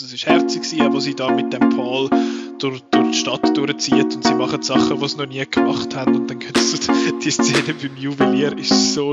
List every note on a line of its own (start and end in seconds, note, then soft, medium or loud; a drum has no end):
0.29 0.76 A#3 medium
0.29 0.76 C#4 medium
0.29 0.76 F4 loud
0.80 1.25 A#3 medium
0.80 1.25 C#4 medium
0.80 1.25 F4 medium
1.28 1.59 A#3 medium
1.28 1.59 C#4 medium
1.28 1.59 F4 medium
1.61 1.80 A#3 medium
1.61 1.80 C#4 medium
1.61 1.80 F4 medium
2.12 2.29 A#3 medium
2.12 2.29 C#4 medium
2.12 2.29 F4 medium
2.93 3.39 A#3 medium
2.93 3.40 D#4 medium
2.93 3.40 F#4 loud
3.43 3.88 A#3 medium
3.43 3.89 D#4 medium
3.43 3.89 F#4 medium
3.92 4.23 A#3 medium
3.92 4.23 D#4 medium
3.92 4.23 F#4 medium
4.25 4.44 A#3 medium
4.25 4.44 D#4 medium
4.25 4.44 F#4 loud
4.75 4.92 A#3 medium
4.75 4.92 D#4 medium
4.75 4.92 F#4 medium
5.57 6.03 A#3 medium
5.57 6.03 C#4 medium
5.57 6.03 F4 loud
6.07 6.52 A#3 medium
6.07 6.52 C#4 medium
6.07 6.52 F4 medium
6.56 6.86 A#3 medium
6.56 6.86 C#4 medium
6.56 6.87 F4 medium
6.56 snare loud
6.56 clap medium
6.89 7.07 A#3 medium
6.89 7.08 C#4 medium
6.89 7.08 F4 loud
7.39 7.56 A#3 medium
7.39 7.56 C#4 medium
7.39 7.56 F4 medium
7.55 snare loud
7.55 clap medium
8.20 8.67 G#3 medium
8.20 8.67 C4 medium
8.20 8.67 F#4 loud
8.71 8.97 G#3 medium
8.71 8.97 C4 medium
8.71 8.97 F#4 medium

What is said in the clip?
es ist herzig gewesen, wo sie da mit dem Paul durch, durch die Stadt durchzieht und sie machen Sachen, die sie noch nie gemacht haben und dann können sie die Szene beim Juwelier ist so